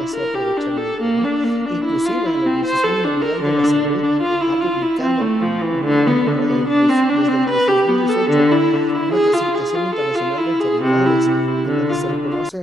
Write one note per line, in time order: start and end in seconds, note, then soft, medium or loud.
0.00 0.14 E4 medium
0.15 0.35 A#4 medium
0.34 0.56 G4 medium
0.57 0.78 D4 medium
0.77 0.99 A4 medium
1.01 1.21 A#3 medium
1.24 1.43 D4 medium
1.44 1.64 A#3 medium
1.66 1.84 D4 medium
1.84 2.03 E4 medium
2.05 2.24 F4 medium
2.26 2.45 E4 medium
2.46 2.65 C4 medium
2.65 2.84 C5 medium
2.84 3.03 A4 medium
3.04 3.23 D4 medium
3.22 3.42 A#4 medium
3.42 3.62 D3 medium
3.64 3.83 D4 medium
3.84 4.03 D3 medium
4.03 4.22 D4 medium
4.21 4.41 F4 medium
4.41 4.61 E4 medium
4.61 4.81 F4 medium
4.82 5.02 E4 medium
5.00 5.21 C4 medium
5.21 5.42 A3 medium
5.41 5.63 F3 medium
5.62 5.84 E3 medium
5.84 6.06 D3 loud
6.07 6.28 B3 medium
6.27 6.48 D3 medium
6.49 6.69 B3 medium
6.68 6.87 D4 medium
6.89 7.09 C4 medium
7.09 7.29 D4 medium
7.28 7.48 C4 medium
7.49 7.68 B4 medium
7.68 7.88 G4 medium
7.89 8.09 B3 medium
8.09 8.30 A4 medium
8.29 8.50 D3 loud
8.51 8.71 E4 medium
8.73 8.93 D3 medium
8.95 9.13 E4 medium
9.13 9.32 G#4 medium
9.33 9.53 F4 medium
9.55 9.74 G#4 medium
9.75 9.95 F4 medium
9.95 10.14 A4 medium
10.15 10.36 F4 medium
10.38 10.59 E4 medium
10.60 10.81 G#4 medium
10.82 11.03 C3 medium
11.06 11.26 E4 medium
11.26 11.47 C3 medium
11.48 11.68 E4 medium
11.68 11.88 D3 medium
11.90 12.10 F4 medium
12.09 12.30 D3 medium
12.32 12.49 F4 medium